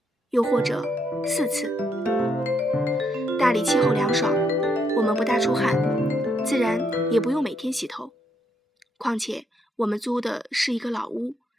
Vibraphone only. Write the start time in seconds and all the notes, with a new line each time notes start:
0.44 B4
0.57 F4
1.52 D4
1.65 G4
1.92 F4
2.06 G4
2.19 E4
3.14 C4
3.28 F4
3.55 E4
3.69 B4
3.82 G4
4.22 G4
4.36 D4
4.76 D4
4.89 A4
5.17 G4
5.30 G4
5.44 E4
5.84 E4
5.98 C4
6.39 C4
6.52 F4
6.79 E4
6.92 E4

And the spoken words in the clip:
又或者四次。大理气候凉爽，我们不大出汗，自然也不用每天洗头。况且我们租的是一个老屋，